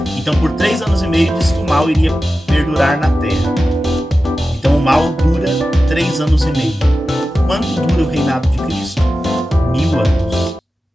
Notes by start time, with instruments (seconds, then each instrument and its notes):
0.05 fingered electric bass G2, open hi-hat
0.20 muted fingered electric bass stroke
0.32 fingered electric bass G1, tine electric piano F3 A3 B3 F4, kick, snare, closed hi-hat
0.59 fingered electric bass G2, tine electric piano F3 A3 B3 F4, open hi-hat
0.74 closed hi-hat
0.87 fingered electric bass F1, tine electric piano F3 A3 E4 G4, kick, closed hi-hat
1.13 fingered electric bass F2, open hi-hat
1.28 tine electric piano F3 A3 E4 C5, muted fingered electric bass stroke, closed hi-hat
1.41 fingered electric bass F1, kick, snare, closed hi-hat
1.55 closed hi-hat
1.67 fingered electric bass F2, tine electric piano F3 A3 E4 G4, open hi-hat
1.82 closed hi-hat
1.95 fingered electric bass F1, kick, closed hi-hat
2.08 tine electric piano F3 A3 E4 G4, closed hi-hat
2.22 fingered electric bass F2, open hi-hat
2.36 muted fingered electric bass stroke
2.48 fingered electric bass F1, tine electric piano F3 A3 E4 G4, kick, snare, closed hi-hat
2.75 fingered electric bass F2, tine electric piano F3 A3 E4 G4, open hi-hat
2.90 closed hi-hat
3.02 fingered electric bass E2, tine electric piano E3 B3 D4 G4, kick, closed hi-hat
3.30 fingered electric bass E1, open hi-hat
3.44 tine electric piano E3 B3 D4 B4, muted fingered electric bass stroke, closed hi-hat
3.57 fingered electric bass E2, kick, snare, closed hi-hat
3.71 closed hi-hat
3.84 fingered electric bass E1, tine electric piano E3 B3 D4 G4, open hi-hat
3.98 closed hi-hat
4.11 fingered electric bass E2, kick, closed hi-hat
4.24 tine electric piano E3 B3 D4 G4, closed hi-hat
4.38 fingered electric bass E1, open hi-hat
4.52 muted fingered electric bass stroke
4.64 fingered electric bass E2, tine electric piano E3 B3 D4 E4, kick, snare, closed hi-hat
4.91 fingered electric bass E1, tine electric piano E3 B3 D4 E4, open hi-hat
5.06 closed hi-hat
5.18 fingered electric bass C2, tine electric piano E3 C4 D4 B4, kick, closed hi-hat
5.34 closed hi-hat
5.46 fingered electric bass C3, open hi-hat
5.60 tine electric piano E3 C4 D4 D5, muted fingered electric bass stroke, closed hi-hat
5.73 fingered electric bass C2, kick, snare, closed hi-hat
5.88 closed hi-hat
6.00 fingered electric bass C3, tine electric piano E3 C4 D4 B4, open hi-hat
6.15 closed hi-hat
6.27 fingered electric bass C2, kick, closed hi-hat
6.41 tine electric piano E3 C4 D4 B4, closed hi-hat
6.54 fingered electric bass C3, open hi-hat
6.69 muted fingered electric bass stroke
6.81 fingered electric bass C2, tine electric piano E3 C4 D4 A4, kick, snare, closed hi-hat
7.08 fingered electric bass C3, tine electric piano E3 C4 D4 A4, open hi-hat
7.23 closed hi-hat
7.35 fingered electric bass G1, tine electric piano F3 A3 B3 G4, kick, closed hi-hat
7.62 fingered electric bass G2, open hi-hat
7.76 tine electric piano F3 A3 B3 B4, muted fingered electric bass stroke, closed hi-hat
7.89 fingered electric bass G1, kick, snare, closed hi-hat
8.04 closed hi-hat
8.16 fingered electric bass G2, tine electric piano F3 A3 B3 G4, open hi-hat
8.31 closed hi-hat
8.43 fingered electric bass G1, kick, closed hi-hat
8.58 tine electric piano F3 A3 B3 G4, closed hi-hat
8.70 fingered electric bass G2, open hi-hat
8.85 muted fingered electric bass stroke
8.97 fingered electric bass G1, tine electric piano F3 A3 B3 F4, kick, snare, closed hi-hat
9.24 fingered electric bass G2, tine electric piano F3 A3 B3 F4, open hi-hat
9.39 closed hi-hat
9.51 fingered electric bass F1, tine electric piano F3 A3 E4 G4, kick, closed hi-hat
9.78 fingered electric bass F2, open hi-hat
9.92 tine electric piano F3 A3 E4 C5, muted fingered electric bass stroke, closed hi-hat
10.05 fingered electric bass F1, kick, snare, closed hi-hat
10.19 closed hi-hat
10.32 fingered electric bass F2, tine electric piano F3 A3 E4 G4, open hi-hat
10.47 closed hi-hat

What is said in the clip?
Então, por 3 anos e meio, disse que o mal iria perdurar na terra. Então o mal dura três anos e meio. Quanto dura o reinado de Cristo? Mil anos.